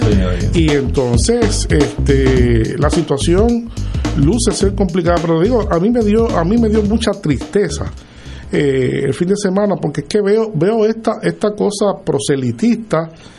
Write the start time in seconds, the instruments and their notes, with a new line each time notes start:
0.02 fm bass G#1, snare, closed hi-hat
0.12 fm bass G1, kick, closed hi-hat, tambourine
0.40 fm bass G1, closed hi-hat, tambourine
0.58 kick, closed hi-hat
0.68 fm bass E1, snare, closed hi-hat, tambourine
0.86 fm bass E1
0.96 open hi-hat
1.14 fm bass G1, kick, closed hi-hat
1.24 fm bass G1, closed hi-hat, tambourine
1.42 fm bass G1, snare
1.53 closed hi-hat, tambourine
1.70 kick, closed hi-hat
1.80 snare, closed hi-hat, tambourine
1.98 fm bass C2
2.09 fm bass B1, open hi-hat, tambourine
2.26 fm bass A#1, snare, closed hi-hat
2.37 fm bass A1, kick, closed hi-hat, tambourine
2.65 closed hi-hat, tambourine
2.82 fm bass G1, kick, closed hi-hat
2.92 snare, closed hi-hat, tambourine
3.21 fm bass G1, open hi-hat
3.38 kick, closed hi-hat
3.49 closed hi-hat, tambourine
3.67 fm bass G1
3.77 fm bass G1, closed hi-hat, tambourine
3.94 kick, closed hi-hat
4.05 fm bass A1, snare, closed hi-hat, tambourine
4.23 kick
4.33 fm bass A1, closed hi-hat, tambourine
4.51 snare, closed hi-hat
4.61 fm bass A1, kick, closed hi-hat, tambourine
4.89 closed hi-hat, tambourine
5.06 fm bass G1, kick, closed hi-hat
5.17 snare, closed hi-hat, tambourine
5.45 fm bass G1, open hi-hat
5.62 kick, closed hi-hat
5.73 closed hi-hat, tambourine
5.91 fm bass G1
6.01 fm bass G1, closed hi-hat, tambourine
6.19 kick, closed hi-hat
6.29 fm bass A1, snare, closed hi-hat, tambourine
6.57 fm bass D2, closed hi-hat, tambourine
6.75 snare, closed hi-hat
6.85 kick, closed hi-hat, tambourine
7.13 closed hi-hat, tambourine
7.30 fm bass D2, kick, closed hi-hat
7.41 snare, closed hi-hat, tambourine
7.69 fm bass D2, open hi-hat
7.87 kick, closed hi-hat
7.97 closed hi-hat, tambourine
8.15 fm bass C2
8.26 fm bass C2, closed hi-hat, tambourine
8.43 kick, closed hi-hat
8.54 fm bass C2, snare, closed hi-hat, tambourine
8.71 kick
8.81 fm bass D2, closed hi-hat, tambourine
8.99 snare, closed hi-hat
9.10 fm bass G1, kick, closed hi-hat, tambourine
9.38 closed hi-hat, tambourine
9.55 fm bass E1, kick, closed hi-hat
9.66 snare, closed hi-hat, tambourine
9.94 fm bass E1, open hi-hat
10.11 kick, closed hi-hat
10.22 closed hi-hat, tambourine
10.40 fm bass E1, snare
10.50 fm bass E1, closed hi-hat, tambourine
10.67 kick, closed hi-hat
10.78 fm bass G1, snare, closed hi-hat, tambourine
11.06 fm bass G1, open hi-hat, tambourine
11.23 snare, closed hi-hat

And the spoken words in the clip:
No y entonces, este, la situación luce ser complicada, pero digo, a mí me dio, a mí me dio mucha tristeza eh, el fin de semana, porque es que veo, veo esta, esta cosa proselitista,